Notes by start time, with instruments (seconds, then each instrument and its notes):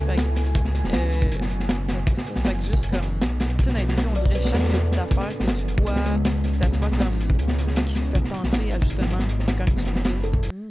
Already playing: detuned saw bass C#2, ambient pad A3 E4 F#4 G#5
0.17 snare, closed hi-hat
0.36 snare, closed hi-hat
0.46 closed hi-hat
0.55 kick, closed hi-hat
0.65 snare
0.74 snare, closed hi-hat
0.84 detuned saw bass E1, snare
0.93 detuned saw bass C#2, snare, closed hi-hat
1.03 snare
1.12 closed hi-hat
1.22 kick
1.31 detuned saw bass F#1, closed hi-hat
1.41 snare
1.50 closed hi-hat
1.60 snare
1.69 snare, closed hi-hat
1.88 snare, closed hi-hat
2.07 ambient pad B3 C#4 D4 A4, kick, closed hi-hat
2.17 snare
2.26 closed hi-hat
2.36 detuned saw bass B1, snare
2.45 detuned saw bass F#1, snare, closed hi-hat
2.54 closed hi-hat
2.64 closed hi-hat
2.73 kick
2.83 closed hi-hat
2.93 snare
3.02 closed hi-hat
3.21 detuned saw bass B1, snare, closed hi-hat
3.40 snare, closed hi-hat
3.50 closed hi-hat
3.59 detuned saw bass B1, ambient pad G#4, kick, closed hi-hat
3.69 snare
3.78 snare, closed hi-hat
3.88 snare
3.97 snare, closed hi-hat
4.07 snare
4.15 kalimba D5, closed hi-hat
4.25 kick
4.35 kalimba B4, closed hi-hat
4.45 kalimba B4, snare
4.54 detuned saw bass E2, kalimba A4, snare, closed hi-hat
4.59 snare, closed hi-hat
4.64 kalimba A4, snare, closed hi-hat
4.69 snare, closed hi-hat
4.74 snare, closed hi-hat
4.92 snare, closed hi-hat
5.11 kick, closed hi-hat
5.20 snare
5.30 closed hi-hat
5.40 detuned saw bass A1, snare
5.48 detuned saw bass F#1, snare, closed hi-hat
5.58 closed hi-hat
5.68 closed hi-hat
5.78 kick
5.86 detuned saw bass C#2, ambient pad D#4 E4, closed hi-hat
5.96 snare
6.06 kalimba G#3, closed hi-hat
6.15 kalimba G#3
6.25 snare, closed hi-hat
6.44 snare, closed hi-hat
6.53 closed hi-hat
6.63 kick, closed hi-hat
6.72 snare
6.82 snare, closed hi-hat
6.91 detuned saw bass B1, snare
7.00 detuned saw bass G#1, snare, closed hi-hat
7.10 snare
7.20 closed hi-hat
7.30 kick
7.39 detuned saw bass C#2, closed hi-hat
7.48 snare
7.59 closed hi-hat
7.67 snare
7.76 snare, closed hi-hat
7.95 snare, closed hi-hat
8.15 kick, closed hi-hat
8.24 snare
8.34 closed hi-hat
8.43 detuned saw bass B1, snare
8.53 detuned saw bass G#1, snare, closed hi-hat
8.62 closed hi-hat
8.71 closed hi-hat
8.82 kick
8.90 closed hi-hat
9.01 snare
9.10 closed hi-hat
9.19 snare
9.29 closed hi-hat
9.39 snare
9.48 detuned saw bass G#1, snare, closed hi-hat
9.66 detuned saw bass F#1, ambient pad A3 F#4 G#4, kick, closed hi-hat
9.77 snare
9.85 snare, closed hi-hat
9.96 snare
10.05 snare, closed hi-hat
10.14 snare
10.23 kalimba A4, closed hi-hat
10.33 kick
10.43 closed hi-hat